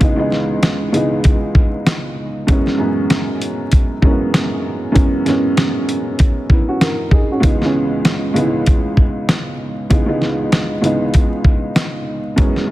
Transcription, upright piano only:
Already playing: G#3 B3 D#4 E4
0.00 C#2 E3 G#3 B3 D#4
0.16 C#2 E3 G#3 B3 D#4
0.92 C#2 E3 G#3 B3 D#4
2.47 F#2 E3 G#3 B3 C#4
2.78 F#2 E3 G#3 B3 E4
4.02 F#2 E3 G#3 A#3 C#4
4.11 B3
4.92 F#2 E3 G#3 B3 C#4
5.26 F#2 E3 G#3 B3 C#4
6.51 B3 E4
6.69 C#4 F#4
6.82 E4 A#4
7.12 D#4 G#4
7.32 C#4 F#4
7.40 C#2 E3 G#3 B3 D#4
7.62 C#2 E3 G#3 B3 C#4
8.34 C#2 E3 G#3 B3 D#4
8.43 E4
9.90 C#2 E3 G#3 B3 D#4
10.06 C#2 E3 G#3 B3 D#4
10.82 C#2 E3 G#3 B3 D#4
12.36 F#2 E3 G#3 B3 C#4
12.67 F#2 E3 G#3

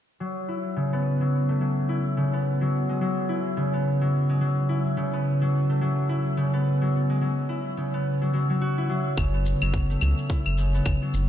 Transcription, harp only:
0.20 F#3
0.48 E4
0.76 C#3
0.93 B3
1.21 F#3
1.49 A3
1.61 F#3
1.89 E4
2.17 C#3
2.33 B3
2.61 F#3
2.89 G#3
3.01 F#3
3.29 E4
3.57 C#3
3.73 B3
4.01 F#3
4.29 G#3
4.41 F#3
4.69 E4
4.97 C#3
5.13 B3
5.42 F#3
5.70 A3
5.81 F#3
6.09 E4
6.37 C#3
6.54 B3
6.82 F#3
7.10 G#3
7.21 F#3
7.49 E4
7.77 C#3
7.94 B3
8.22 F#3
8.33 F#3
8.50 F#3
8.61 F#4
8.78 E4
8.90 F#3
9.18 C#3
9.34 B3
9.62 F#3
9.90 A3
10.02 F#3
10.30 E4
10.58 C#3
10.74 B3
11.02 F#3

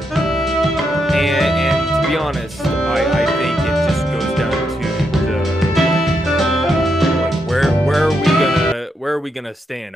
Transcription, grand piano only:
Already playing: F3 G3 A3 C4
0.14 G3 A3 D4 E4
2.63 G3 A3 D4 E4
4.19 G3 A3 D4 E4
5.13 G3 A3 C4 E4
6.69 G3 A3 C4 E4
7.61 F3 A3 B3 D4

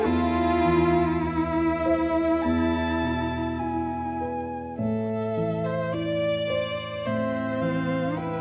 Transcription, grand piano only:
0.05 E2
0.65 E3
1.25 E4
1.86 C5
2.44 E2
3.02 B2
3.61 E4
4.21 B4
4.79 A2
5.37 E3
5.94 E4
6.50 C5
7.07 A2
7.62 E3
8.18 E4

